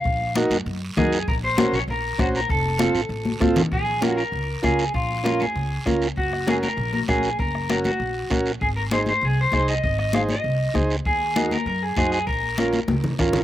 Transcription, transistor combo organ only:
\new Staff \with { instrumentName = "Transistor combo organ" } { \time 4/4 \key bes \minor \tempo 4 = 196 r4 <ees' ges' bes'>8 r4. <ees' ges' bes'>8 r8 | r4 <des' ges' bes'>8 r4. <des' ges' c''>8 r8 | r4 <c' f' a'>8 r4. <c' f' a'>8 r8 | r4 <des' f' bes'>8 r4. <des' f' bes'>8 r8 |
r4 <des' f' bes'>8 r4. <des' f' bes'>8 r8 | r4 <des' ges' bes'>8 r4. <des' ges' bes'>8 r8 | r4 <des' ges' bes'>8 r4. <des' ges' bes'>8 r8 | r4 <ees' aes' c''>8 r4. <ees' aes' c''>8 r8 |
r4 <ees' aes' c''>8 r4. <ees' aes' c''>8 r8 | r4 <ees' ges' bes'>8 r4. <ees' ges' c''>8 r8 | r4 <des' f' bes'>8 r4. <des' f' bes'>8 r8 | }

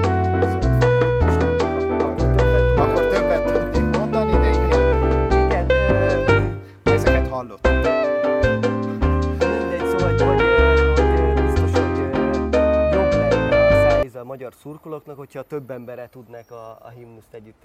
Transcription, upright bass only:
\new Staff \with { instrumentName = "Upright bass" } { \clef bass \time 4/4 \key c \major \tempo 4 = 154 fis,4. b,,4. e,4~ | e,4. b,,4. g,,4~ | g,,4. d,4. c,4~ | c,4. c,4. g,,4 |
g,,8 r4 g,,8 c,8 r4 c,8 | \key c \mixolydian r4. a,4. ees,4~ | ees,4. aes,,4 bes,,8 des,4~ | des,4. f,4. d,4~ |
d,4. a,,4 a,,8 g,,4 | }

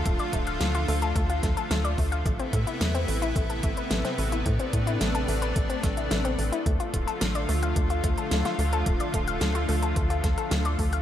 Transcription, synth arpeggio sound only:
\new Staff \with { instrumentName = "Synth arpeggio sound" } { \time 4/4 \key d \dorian \tempo 4 = 109 a16 d''16 a16 f''16 a16 f'16 a16 a'16 a16 f'16 a16 a'16 a16 d''16 a16 f''16 | a16 c'16 a16 e'16 a16 c'16 a16 e'16 a16 a'16 a16 b'16 a16 c'16 a16 e'16 | a16 c'16 a16 e'16 a16 a'16 a16 b'16 a16 c'16 a16 e'16 a16 c'16 a16 e'16 | a16 f'16 a16 a'16 a16 d''16 a16 f''16 a16 f'16 a16 a'16 a16 f'16 a16 a'16 |
a16 d''16 a16 f''16 a16 f'16 a16 a'16 a16 f'16 a16 a'16 a16 d''16 a16 f''16 | }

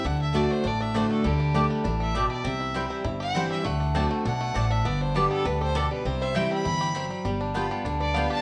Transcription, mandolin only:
\new Staff \with { instrumentName = "Mandolin" } { \time 4/4 \key g \major \tempo 4 = 200 r4 <a fis' d'' a''>8 r4. <a fis' d'' a''>8 r8 | r4 <a g' d'' g''>8 r4. <a g' d'' g''>8 r8 | r4 <c' e' c'' g''>8 r4. <c' e' c'' g''>8 r8 | r4 <c' fis' d'' a''>8 r4. <c' fis' d'' a''>8 r8 |
r4 <b g' d'' a''>8 r4. <b g' d'' a''>8 r8 | r4 <c' e' c'' g''>8 r4. <c' e' c'' g''>8 r8 | r4 <b f' b' g''>8 r4. <b f' b' g''>8 r8 | }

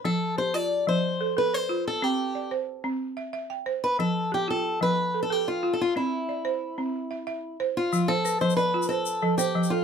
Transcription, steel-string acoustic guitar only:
\new Staff \with { instrumentName = "Steel-string acoustic guitar" } { \time 12/8 \key f \lydian \tempo 4. = 122 a'4 c''8 d''4 c''4. b'8 c''4 a'8 | g'4. r1 b'8 | a'4 g'8 a'4 b'4~ b'16 a'16 g'8 f'8. a'16 f'8 | e'1~ e'4 r8 f'8~ |
f'8 a'4 c''8 b'4 a'4. g'4 f'8 | }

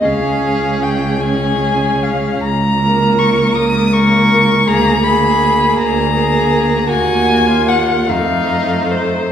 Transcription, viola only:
\new Staff \with { instrumentName = "Viola" } { \time 6/8 \key des \lydian \tempo 4. = 52 des'4. des'4. | \key bes \minor r8 bes4. bes4 | bes8 bes4. bes4 | bes4. a4. | }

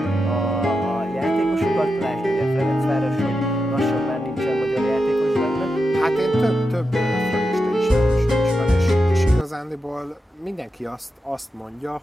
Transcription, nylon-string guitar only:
\new Staff \with { instrumentName = "Nylon-string guitar" } { \time 4/4 \key bes \dorian \tempo 4 = 153 << { <f bes des'>4. <bes e' aes'>4. <bes fes' aes'>8 r8 | <bes ees' aes'>8 r8 <bes ees' aes'>4 r8 <bes ees' aes'>4. | <f aes des'>4. <bes des' g'>4. <bes des' g'>8 r8 | <c' bes'>4. <c' g' bes'>4. <c' g' bes'>4 |
<a dis'>4 r8 <a dis' gis'>4 <a dis' gis'>4. | <des' aes' c''>8 r8 <des' aes' c''>4. <des' aes' c''>4. | } \\ { g,2 ges2 | f2 c2 | bes,2 ees2 | aes2 ees2 |
b,2 fis2 | bes2 f2 | } >> }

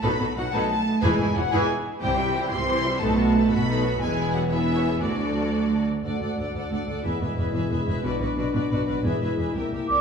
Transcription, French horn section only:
\new Staff \with { instrumentName = "French horn section" } { \time 6/8 \key e \mixolydian \tempo 4. = 120 << { b4 fis8 a8 a4 | gis4 fis8 gis8 r4 | g4. c'4. | a4. b4. |
gis4 fis8 e4. | d2~ d8 r8 | fis'2. | e'2. |
d'2. | e'2~ e'8 d''8 | } \\ { r2. | r2. | r2. | r2. |
r2. | r2. | a2. | gis2. |
fis2. | gis4. bes4 r8 | } >> }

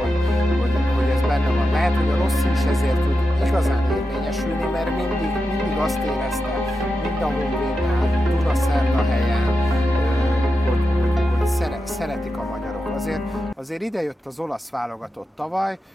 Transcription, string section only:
\new Staff \with { instrumentName = "String section" } { \time 4/4 \key aes \major \tempo 4 = 124 << { <des aes f'>1~ | <des aes f'>1 | g'1~ | g'1 |
<des f'>1~ | <des f'>1 | g'1 | } \\ { c''1~ | c''1 | c'1~ | c'1~ |
c'1~ | c'1 | c'1 | } >> }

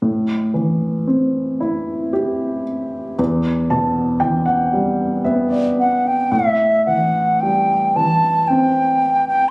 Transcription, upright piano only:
<<
  \new Staff \with { instrumentName = "Upright piano" } { \time 3/4 \key a \dorian \tempo 4 = 57 r2. | r8 a''8 g''16 fis''8. e''16 d''8. | r2. | }
  \new Staff \with { instrumentName = "Upright piano" } { \clef bass \time 3/4 \key a \dorian a,8 e8 c'8 e'8 g'4 | e,8 b,8 e8 g8 b4 | a,8 e8 g8 e8 c'4 | }
>>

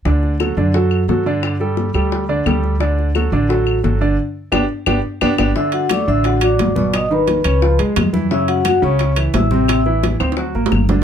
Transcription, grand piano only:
\new Staff \with { instrumentName = "Grand piano" } { \time 4/4 \key d \major \tempo 4 = 174 <d d' d''>4 <fis fis' a'>8 <d d' d''>8 <fis fis' a'>4 <fis fis' a'>8 <d d' d''>8~ | <d d' d''>8 <g g' a'>4 <g g' a'>4 <d d' d''>8 <g g' a'>4 | <d d' d''>4 <fis fis' a'>8 <d d' d''>8 <fis fis' a'>4 <fis fis' a'>8 <d d' d''>8 | r4 <b d' g'>8 r8 <b d' g'>8 r8 <b d' g'>8 <b d' g'>8 |
<d d'>4 <a a'>8 <d d'>4 <fis fis'>4 <b, b>8~ | <b, b>8 <dis dis'>4 <cis' cis''>8 <eis eis'>8 <gis gis'>4 <e e'>8 | <cis cis'>4 <fis fis'>8 <cis cis'>4 <e e'>4 <c c'>8~ | <c c'>8 <e e'>4 <c' c''>8 <fis fis'>8 <ais ais'>4 <d d'>8 | }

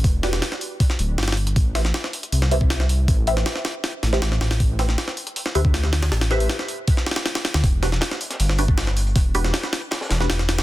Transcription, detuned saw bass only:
\new Staff \with { instrumentName = "Detuned saw bass" } { \clef bass \time 4/4 \key a \dorian \tempo 4 = 158 e,,4 r4. d,,8 g,,4 | a,,4 r4 c,2 | a,,4 r4. a,,8 a,,4 | a,,4 r4. d,4. |
a,,4 r2 r8. d,16 | e,,4 r4 g,,2 | e,,4 r4. e,,8 e,,4 | }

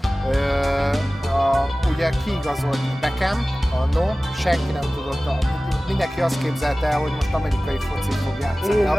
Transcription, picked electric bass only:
\new Staff \with { instrumentName = "Picked electric bass" } { \clef bass \time 6/8 \key g \major \tempo 4. = 67 g,,8. e,,8 g,,8. e,,16 r16 b,,8 | c,8. c,16 r16 c8. b,,8 c,8 | d,8. c,8 d,8. c,16 r16 d,8 | c,8. c,16 r16 c8. b,,8 c,8 |
g,,8. e,,8 g,,8. e,,16 r16 b,,8 | }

